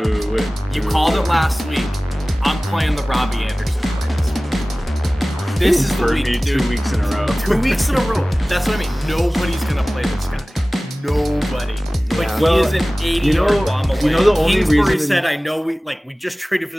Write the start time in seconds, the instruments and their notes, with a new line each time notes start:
0.04 detuned saw bass G1, kick, closed hi-hat
0.13 snare
0.22 closed hi-hat, tambourine
0.38 snare, closed hi-hat
0.48 snare
0.56 closed hi-hat, tambourine
0.74 closed hi-hat
0.82 snare, tambourine
0.91 kick, closed hi-hat, tambourine
1.08 detuned saw bass A1, snare, closed hi-hat
1.25 detuned saw bass D2, closed hi-hat, tambourine
1.34 snare
1.42 kick, closed hi-hat
1.51 snare, closed hi-hat
1.60 snare, closed hi-hat, tambourine
1.77 detuned saw bass G1, snare, closed hi-hat
1.86 snare
1.94 closed hi-hat, open hi-hat, tambourine
2.11 detuned saw bass G1, closed hi-hat
2.20 snare, tambourine
2.29 kick, snare, closed hi-hat, tambourine
2.46 snare, closed hi-hat
2.55 closed hi-hat
2.63 detuned saw bass G2, closed hi-hat, tambourine
2.80 detuned saw bass G1, kick, closed hi-hat
2.89 snare
2.98 closed hi-hat, tambourine
3.15 snare, closed hi-hat
3.23 snare
3.32 closed hi-hat, tambourine
3.49 closed hi-hat
3.58 snare, tambourine
3.66 kick, snare, closed hi-hat, tambourine
3.75 snare, closed hi-hat
3.79 snare, closed hi-hat
3.84 detuned saw bass A1, snare, closed hi-hat
4.01 detuned saw bass D2, snare, closed hi-hat, tambourine
4.10 snare, closed hi-hat
4.17 kick, snare, closed hi-hat
4.27 snare, closed hi-hat, tambourine
4.35 snare, closed hi-hat, tambourine
4.44 snare, closed hi-hat
4.52 detuned saw bass G1, snare, closed hi-hat
4.61 snare, tambourine
4.70 snare, closed hi-hat, open hi-hat, tambourine
4.78 snare, closed hi-hat
4.87 detuned saw bass D2, snare, closed hi-hat
4.95 snare, tambourine
5.04 kick, snare, closed hi-hat, tambourine
5.22 snare, closed hi-hat
5.30 snare, closed hi-hat, tambourine
5.39 detuned saw bass G2, snare, closed hi-hat, tambourine
5.47 snare, closed hi-hat
5.56 detuned saw bass F#1, kick, closed hi-hat, crash
5.65 snare
5.73 closed hi-hat, tambourine
5.90 snare, closed hi-hat
5.99 snare
6.08 closed hi-hat, tambourine
6.25 closed hi-hat
6.34 snare, tambourine
6.42 kick, closed hi-hat, tambourine
6.59 detuned saw bass G1, snare, closed hi-hat
6.77 detuned saw bass C#2, closed hi-hat, tambourine
6.86 snare
6.94 kick, closed hi-hat
7.03 snare, closed hi-hat
7.11 snare, closed hi-hat, tambourine
7.28 detuned saw bass F#1, snare, closed hi-hat
7.37 snare
7.45 closed hi-hat, open hi-hat, tambourine
7.63 detuned saw bass F#1, closed hi-hat
7.71 snare, tambourine
7.80 kick, snare, closed hi-hat, tambourine
7.98 snare, closed hi-hat
8.06 closed hi-hat
8.15 detuned saw bass F#2, closed hi-hat, tambourine
8.32 detuned saw bass F#1, kick, closed hi-hat
8.41 snare
8.49 closed hi-hat, tambourine
8.66 snare, closed hi-hat
8.75 snare
8.84 closed hi-hat, tambourine
9.01 closed hi-hat
9.10 snare, tambourine
9.18 kick, closed hi-hat, tambourine
9.36 detuned saw bass G1, snare, closed hi-hat
9.53 detuned saw bass C#2, snare, closed hi-hat, tambourine
9.61 snare, closed hi-hat
9.65 snare, closed hi-hat
9.70 kick, closed hi-hat
9.79 snare, closed hi-hat
9.87 snare, closed hi-hat, tambourine
10.04 detuned saw bass F#1, snare, closed hi-hat
10.13 snare
10.21 closed hi-hat, open hi-hat, tambourine
10.39 closed hi-hat
10.48 snare, tambourine
10.56 kick, snare, closed hi-hat, tambourine
10.65 closed hi-hat
10.73 snare, closed hi-hat
10.90 closed hi-hat, tambourine
11.08 detuned saw bass G1, kick, closed hi-hat
11.17 snare
11.25 closed hi-hat, tambourine
11.42 snare, closed hi-hat
11.51 snare
11.60 closed hi-hat, tambourine
11.77 closed hi-hat
11.86 snare, tambourine
11.94 kick, closed hi-hat, tambourine
12.11 detuned saw bass A1, snare, closed hi-hat
12.28 detuned saw bass D2, closed hi-hat, tambourine
12.37 snare
12.46 kick, closed hi-hat
12.54 snare, closed hi-hat
12.63 snare, closed hi-hat, tambourine
12.80 detuned saw bass G1, snare, closed hi-hat
12.89 snare
12.98 closed hi-hat, open hi-hat, tambourine
13.15 detuned saw bass G1, closed hi-hat
13.23 snare, tambourine
13.32 kick, snare, closed hi-hat, tambourine
13.49 snare, closed hi-hat
13.58 closed hi-hat
13.67 detuned saw bass G2, closed hi-hat, tambourine
13.84 detuned saw bass G1, kick, closed hi-hat
13.92 snare
14.01 closed hi-hat, tambourine
14.18 snare, closed hi-hat
14.27 snare
14.35 snare, closed hi-hat, tambourine
14.44 snare, closed hi-hat
14.52 closed hi-hat
14.61 tambourine
14.70 kick, closed hi-hat, tambourine
14.87 detuned saw bass A1, snare, closed hi-hat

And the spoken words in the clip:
Do it. You called it last week. I'm playing the Robbie Anderson play this week. This is the week, dude. two weeks in a row. Two weeks in a row. That's what I mean. Nobody's going to play this guy. Nobody. But Yeah. he Well, is an 80 you know- yard bomb away. you know the only Kingsbury reason- said, I know we like we just traded for